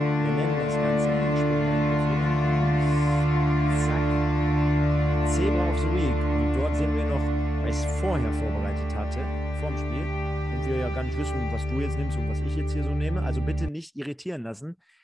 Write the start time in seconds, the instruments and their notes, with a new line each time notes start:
Already playing: synth drone D2 D3, cello section D3 A3 D4 F4, singing bowl A4
7.97 cello section G4